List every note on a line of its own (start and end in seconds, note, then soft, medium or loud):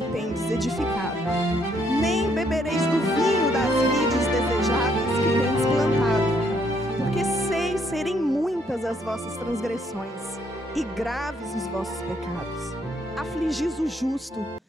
0.00 0.15 C3 medium
0.00 0.15 C4 medium
0.00 0.15 C4 loud
0.00 0.15 C4 medium
0.00 0.26 A4 medium
0.00 0.15 C5 medium
0.00 0.16 C5 loud
0.06 0.14 D2 medium
0.06 0.14 F3 medium
0.06 0.14 A3 medium
0.16 0.30 D3 medium
0.16 0.29 D4 medium
0.16 0.30 D4 medium
0.16 0.24 D4 medium
0.16 0.30 D5 medium
0.16 0.31 D5 medium
0.29 0.39 D2 medium
0.29 0.65 E3 medium
0.29 0.38 F3 medium
0.29 0.38 A3 medium
0.29 0.65 E4 medium
0.29 0.68 E4 medium
0.29 1.25 G4 medium
0.29 0.65 E5 medium
0.29 0.66 E5 loud
0.54 0.62 D2 medium
0.54 0.62 F3 medium
0.54 0.62 A3 medium
0.66 0.78 F3 medium
0.66 0.78 F4 medium
0.66 0.79 F4 medium
0.66 0.71 F4 medium
0.66 0.78 F5 medium
0.66 0.79 F5 medium
0.77 0.86 C#2 medium
0.77 0.94 E3 medium
0.77 0.87 E3 medium
0.77 1.14 G3 loud
0.77 0.87 A3 medium
0.77 1.14 G4 medium
0.77 1.14 G4 loud
0.77 0.95 A4 medium
0.77 1.13 G5 loud
0.77 1.14 G5 loud
1.02 1.11 C#2 medium
1.02 1.10 E3 medium
1.02 1.11 A3 medium
1.13 1.26 E3 medium
1.13 1.19 E4 medium
1.13 1.20 E4 medium
1.13 1.26 E4 medium
1.13 1.26 E5 loud
1.13 1.27 E5 loud
1.24 1.34 D2 medium
1.24 1.42 F3 medium
1.24 1.34 F3 medium
1.24 1.62 F3 loud
1.24 1.34 A3 medium
1.24 1.64 F4 medium
1.24 1.61 F4 medium
1.24 1.74 F4 medium
1.24 1.62 F4 loud
1.24 1.43 A4 medium
1.24 1.61 F5 loud
1.24 1.62 F5 loud
1.50 1.58 D2 medium
1.50 1.58 F3 medium
1.50 1.59 A3 medium
1.61 1.67 G3 loud
1.61 1.74 G4 loud
1.61 1.72 G4 medium
1.61 1.68 G4 medium
1.61 1.74 G5 medium
1.61 1.68 G5 loud
1.72 1.82 D2 medium
1.72 1.82 F3 medium
1.72 2.44 A3 loud
1.72 1.82 A3 medium
1.72 2.21 E4 medium
1.72 2.43 A4 loud
1.72 2.44 A4 loud
1.72 2.43 A5 loud
1.72 2.45 A5 loud
1.98 2.06 D2 loud
1.98 2.07 F3 medium
1.98 2.07 A3 medium
2.20 2.30 D2 loud
2.20 2.30 F3 medium
2.20 2.30 A3 medium
2.20 2.68 D4 loud
2.46 2.54 D2 medium
2.46 2.54 F3 medium
2.46 2.54 A3 medium
2.68 3.61 E2 loud
2.68 2.80 E3 medium
2.68 3.03 E3 loud
2.68 3.60 G3 medium
2.68 2.80 A#3 medium
2.68 3.06 E4 loud
2.68 3.02 E4 loud
2.68 3.03 E4 loud
2.68 3.62 G4 loud
2.68 3.65 A#4 medium
2.68 3.02 E5 loud
2.68 3.03 E5 loud
2.80 2.93 G3 medium
2.92 3.05 E3 medium
2.92 3.05 A#3 medium
3.04 3.17 G3 medium
3.04 3.17 G3 loud
3.04 3.09 G4 loud
3.04 3.17 G4 loud
3.04 3.16 G5 loud
3.04 3.18 G5 loud
3.15 3.27 E3 medium
3.15 3.53 A3 loud
3.15 3.28 A#3 medium
3.15 3.50 A4 loud
3.15 3.51 A4 loud
3.15 3.53 A4 loud
3.15 3.51 A5 loud
3.15 3.53 A5 loud
3.28 3.41 G3 medium
3.40 3.53 E3 medium
3.40 3.53 A#3 medium
3.50 3.64 G3 medium
3.50 3.65 A#3 loud
3.50 3.63 A#4 loud
3.50 3.57 A#4 loud
3.50 3.65 A#4 loud
3.50 3.64 A#5 loud
3.55 3.66 A#5 loud
3.62 4.12 A1 loud
3.62 3.75 E3 medium
3.62 4.12 G3 loud
3.62 3.75 A3 medium
3.62 4.00 C4 loud
3.62 3.96 E4 loud
3.62 4.11 A4 medium
3.62 4.00 C5 loud
3.62 3.99 C5 loud
3.62 3.99 C6 loud
3.62 4.01 C6 loud
3.76 3.89 G3 medium
3.76 3.88 C4 medium
3.88 4.00 E3 medium
3.88 4.00 A3 medium
3.98 4.12 G3 medium
3.98 4.12 A#3 loud
3.98 4.13 C4 medium
3.98 4.11 A#4 loud
3.98 4.12 A#4 loud
3.98 4.12 A#5 loud
3.98 4.13 A#5 loud
4.10 5.05 D2 loud
4.10 4.48 D3 loud
4.10 4.23 D3 medium
4.10 5.06 F3 loud
4.10 4.24 A3 medium
4.10 4.47 D4 loud
4.10 4.48 D4 loud
4.10 5.04 F4 loud
4.10 5.08 A4 loud
4.10 4.46 D5 loud
4.10 4.47 D5 loud
4.25 4.36 F3 medium
4.25 4.36 D4 medium
4.36 4.48 D3 medium
4.36 4.48 A3 medium
4.44 4.52 F3 loud
4.44 4.60 D4 medium
4.44 4.58 F4 medium
4.44 4.59 F4 loud
4.44 4.60 F4 loud
4.44 4.60 F5 loud
4.48 4.60 F3 medium
4.48 4.60 F5 loud
4.58 4.71 D3 medium
4.58 4.95 G3 loud
4.58 4.70 A3 medium
4.58 4.94 G4 loud
4.58 4.95 G4 loud
4.58 4.96 G4 loud
4.58 4.95 G5 loud
4.72 4.84 F3 medium
4.72 4.84 D4 medium
4.84 4.96 D3 medium
4.84 4.96 A3 medium
4.93 5.07 F3 medium
4.93 5.07 A3 loud
4.93 5.07 D4 medium
4.93 5.06 A4 loud
4.93 5.07 A4 medium
4.93 5.07 A5 loud
4.93 5.08 A5 loud
5.06 5.54 G1 loud
5.06 5.54 F3 loud
5.06 5.19 G3 medium
5.06 5.42 A#3 loud
5.06 5.19 A#3 medium
5.06 6.99 G4 loud
5.06 5.43 A#4 loud
5.06 5.54 A#4 medium
5.06 5.47 A#4 loud
5.06 5.44 A#4 loud
5.06 5.43 A#5 loud
5.20 5.32 F3 medium
5.20 5.32 G3 medium
5.32 5.43 G3 medium
5.32 5.44 A#3 medium
5.42 5.56 F3 medium
5.42 5.55 G3 loud
5.42 5.56 G3 medium
5.42 5.47 G4 loud
5.42 5.56 G4 loud
5.42 5.57 G4 loud
5.42 5.48 G5 loud
5.42 5.56 G5 loud
5.54 6.48 A1 medium
5.54 5.92 C3 loud
5.54 6.54 F3 medium
5.54 6.49 F3 loud
5.54 6.49 A3 medium
5.54 5.90 C4 loud
5.54 5.92 C4 loud
5.54 6.54 A4 loud
5.54 5.91 C5 loud
5.91 6.04 D3 medium
5.91 6.03 D4 medium
5.91 5.98 D4 medium
5.91 5.97 D5 medium
5.91 6.04 D5 loud
6.03 6.40 E3 medium
6.03 6.40 E4 loud
6.03 6.43 E4 loud
6.03 6.40 E5 medium
6.03 6.40 E5 loud
6.39 6.51 F3 medium
6.39 6.52 F4 medium
6.39 6.53 F4 medium
6.39 6.55 F4 medium
6.39 6.53 F5 medium
6.52 7.01 A#1 medium
6.52 6.89 G3 medium
6.52 7.01 G3 medium
6.52 7.00 G3 medium
6.52 7.02 D4 medium
6.52 6.89 G4 medium
6.52 7.01 G4 medium
6.52 6.89 G4 medium
6.52 6.90 G4 medium
6.52 6.90 G5 loud
6.52 6.91 G5 loud
6.89 7.02 A3 medium
6.89 7.02 A4 medium
6.89 6.95 A4 medium
6.89 7.03 A4 medium
6.89 7.03 A5 medium
7.00 8.31 C2 medium
7.00 7.73 C3 loud
7.00 7.46 F3 medium
7.00 8.00 G3 medium
7.00 8.02 G3 medium
7.00 8.00 F4 medium
7.00 8.24 G4 medium
7.00 7.99 G4 medium
7.00 8.00 G4 medium
7.00 8.02 G4 medium
7.00 8.03 G5 loud
7.04 8.03 G4 medium
7.04 8.03 G5 medium
7.52 7.91 E3 medium
7.90 8.00 F3 medium
8.01 8.41 G3 medium
8.01 8.31 G3 medium
8.01 8.31 E4 medium
8.01 8.13 G4 medium
8.40 8.51 A3 medium
8.50 9.93 F2 soft
8.50 9.93 F3 soft
8.50 8.86 A3 medium
8.50 9.45 F4 soft
8.50 8.89 A4 medium
8.50 8.97 A4 medium
8.50 9.93 A4 soft
8.50 9.93 D5 soft
8.50 8.98 F5 soft
8.50 8.86 A5 medium
8.88 9.02 C4 medium
8.88 8.99 C5 medium
8.88 9.00 C6 medium
8.88 8.93 C6 soft
8.99 9.36 D4 medium
8.99 9.97 F4 soft
8.99 9.37 D5 medium
8.99 9.95 F5 soft
8.99 9.36 D6 medium
9.35 9.84 C4 medium
9.35 9.84 C5 medium
9.35 9.85 C6 medium
9.48 9.72 G4 medium
9.72 10.92 A4 medium
9.84 9.90 A3 medium
9.84 9.91 A4 medium
9.84 9.96 A5 medium
9.84 9.91 A5 medium
9.94 11.37 C2 medium
9.94 11.22 E3 medium
9.94 11.13 G3 medium
9.94 11.13 G4 medium
9.94 10.90 G4 medium
9.94 11.37 A#4 medium
9.94 10.20 C5 medium
9.94 10.43 E5 medium
9.94 11.15 G5 medium
9.94 11.14 G5 medium
10.20 10.45 A#4 medium
10.45 11.40 C5 medium
10.45 10.53 E5 medium
10.68 10.76 F5 medium
10.92 11.40 E4 medium
10.92 11.00 G4 medium
10.92 11.39 E5 medium
11.15 11.39 E4 medium
11.38 12.33 D2 medium
11.38 12.36 F3 medium
11.38 11.84 A3 medium
11.38 12.32 F4 medium
11.38 12.34 F4 medium
11.38 11.89 A4 medium
11.38 12.32 A4 medium
11.38 12.33 A4 medium
11.38 12.34 D5 medium
11.38 11.83 A5 medium
11.38 11.84 A5 medium
11.87 12.22 A#3 medium
11.87 12.22 A#4 medium
11.87 12.22 A#5 medium
11.87 12.23 A#5 medium
12.21 12.35 C4 medium
12.21 12.34 C5 medium
12.21 12.34 C6 medium
12.34 12.83 A#1 medium
12.34 12.83 G3 medium
12.34 12.71 D4 medium
12.34 12.82 G4 medium
12.34 12.83 G4 medium
12.34 12.84 A#4 medium
12.34 12.82 A#4 medium
12.34 12.70 D5 medium
12.34 12.83 D5 medium
12.34 12.70 D6 medium
12.34 12.71 D6 medium
12.70 12.83 A#3 medium
12.70 12.82 A#4 medium
12.70 12.83 A#5 medium
12.70 12.76 A#5 medium
12.82 14.10 C2 medium
12.82 13.53 C3 medium
12.82 13.82 F3 medium
12.82 13.82 A3 medium
12.82 13.79 F4 soft
12.82 13.79 A4 medium
12.82 13.81 A4 medium
12.82 14.06 A4 medium
12.82 14.05 C5 medium
12.82 13.80 F5 medium
12.82 13.79 A5 medium
13.81 14.06 E3 soft
13.81 14.09 E4 soft
13.81 14.10 C5 soft
13.81 14.10 G5 medium
14.29 14.58 F2 medium
14.29 14.58 F3 medium
14.29 14.58 A3 medium
14.29 14.58 F4 medium
14.29 14.58 A4 medium
14.29 14.58 C5 medium
14.29 14.58 F5 medium
14.29 14.58 A5 medium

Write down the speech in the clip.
tendes edificado, nem bebereis do vinho das vides desejáveis que tendes plantado, porque sei serem muitas as vossas transgressões e graves os vossos pecados. Afligis o justo,